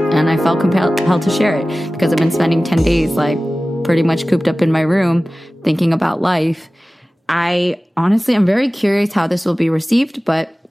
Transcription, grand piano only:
Already playing: C4 D#4 F4 G#4
0.37 C4 D#4 F4 A#4
0.83 C4 D#4 F4 G#4
1.27 C4 D#4 F4 G#4
2.03 C4 D#4 F4 G#4
2.33 C4 D#4 F4 G#4
2.75 A#3 C#4 F4 G#4

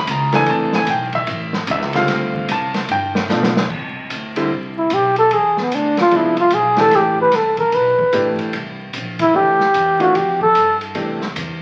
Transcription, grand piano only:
0.11 A#5
0.33 E3 A3 D4 A4 G#5
0.50 A5
0.75 G#5
0.90 G5
1.15 E5
1.71 E5
1.94 D3 G3 C4 F4 F5
2.52 A5
2.92 G5
3.30 F3 A3 B3 D4
4.37 D3 G3 C4 E4
6.12 F3 G#3 B3 D4
6.78 E3 A3 D4 G4
8.13 E3 A3 D4 G4
9.34 E3 A3 D4 G4
10.00 E3 A3 D4 F4
10.95 E3 A3 D4 G4

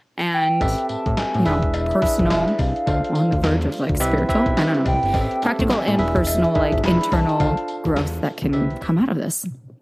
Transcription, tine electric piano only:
0.60 C4 G4 A4 B4 E5
1.45 D4 E4 G#4 B4 E5
2.02 D4 E4 G#4 B4 E5
2.86 D4 F4 A4 C5 F5
4.00 C4 E4 G4 B4 E5
4.28 C4 E4 G4 B4 E5
5.13 C4 G4 A4 B4 D#5
5.21 E5
5.98 D4 E4 G#4 B4 E5
6.55 D4 E4 G#4 B4 E5
7.40 D4 F4 A4 C5 F5
8.53 C4 E4 G4 B4 E5
8.81 C4 E4 G4 B4 E5

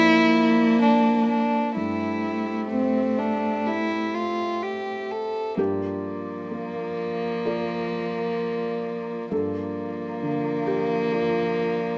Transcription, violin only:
Already playing: E4
0.82 D4
1.29 D4
1.77 E4
2.71 C4
3.18 D4
3.67 E4
4.15 F4
4.63 G4
5.11 A4
5.60 A#3
9.32 A#3

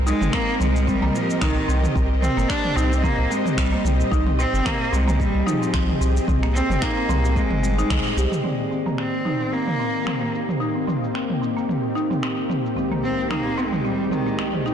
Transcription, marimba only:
0.07 D#4
0.21 C4
0.33 C4
0.60 C4
0.87 C4
1.02 A#3
1.41 D#4
1.56 C4
1.68 C4
1.95 C4
2.22 C4
2.37 A#3
2.77 D#4
2.92 C4
3.04 C4
3.31 C4
3.58 C4
3.73 A#3
4.12 D#4
4.26 C4
4.39 C4
4.66 C4
4.93 C4
5.08 A#3
5.47 D#4
5.62 C4
5.74 C4
6.01 C4
6.28 C4
6.43 A#3
6.82 D#4
6.97 C4
7.09 C4
7.36 C4
7.63 G3
7.78 D#4
8.17 G4
8.44 C4
8.71 C4
8.86 A#3
9.25 D#4
9.40 C4
9.52 C4
9.79 C4
10.06 C4
10.21 A#3
10.60 D#4
10.75 C4
10.87 C4
11.14 C4
11.42 C4
11.57 A#3
11.95 D#4
12.10 C4
12.23 C4
12.49 C4
12.77 C4
12.92 A#3
13.31 D#4
13.46 C4
13.58 C4
13.85 C4
14.12 C4
14.27 A#3
14.66 D#4

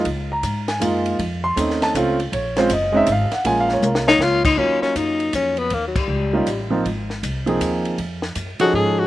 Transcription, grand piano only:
0.32 A#5
0.68 G#5
0.80 G#3 A#3 D#4 F4
1.44 C6
1.56 A3 C4 C#4 D#4
1.83 A5
1.95 A3 C4 C#4 F4
2.33 C#5
2.57 G#3 C4 C#4 F4 C5
2.73 D#5
2.92 G#3 C4 C#4 D#4
2.97 E5
3.12 F5
3.34 F#5
3.44 G#3 A#3 C#4 F4 G#5
3.60 F5
3.73 C#5
3.84 A#4
4.07 C#5
4.57 F#3 A#3 C#4 D#4 F4
6.33 G3 A#3 C#4 D#4 F4
6.70 F3 A#3 C4 D#4 F4
7.46 F3 A#3 C4 D#4 G#4
8.60 F3 C#4 D#4 G#4 A4

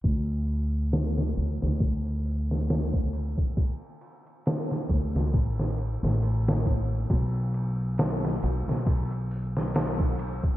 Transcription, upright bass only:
0.04 D2
1.37 D2
1.63 D2
4.90 D2
5.15 D2
5.34 A1
6.03 A1
7.10 B1
8.43 B1
8.68 B1

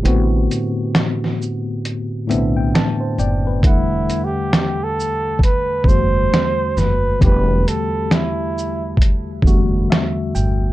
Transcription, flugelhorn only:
3.64 E4
4.24 G4
4.84 A4
5.44 B4
5.88 C5
6.78 B4
7.23 B4
7.68 A4
8.13 E4

